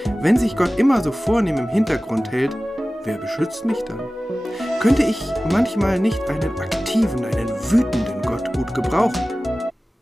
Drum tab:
CC |----------------|----------------|x---------------|----------------|
HH |x-x-x-x-x-x-x-x-|----------------|xxxxxxxxxxxxxxxx|xxxxxxxxxxxxxxxx|
CP |----------------|----------------|------------x---|------------x---|
SD |----o-------o---|----------------|----o-------o---|----o-------o---|
BD |o-o-----o-------|----------------|o-----o-o-o-----|o-----o-o-o-----|